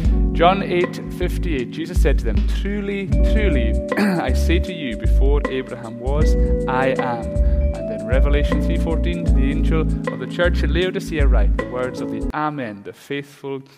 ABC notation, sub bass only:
X:1
M:4/4
L:1/16
Q:"Swing 16ths" 1/4=78
K:Bdor
V:1 name="Sub bass" clef=bass
F,,,2 z3 G,,, G,,,2 z2 F,,,2 z4 | B,,,4 z2 C,,2 z G,,, G,,,2 z3 A,,, | B,,,2 z3 C,, C,,2 z2 B,,,2 ^A,,,2 A,,, z | A,,,4 z2 B,,,2 z G,,, G,,,2 z3 E,,, |]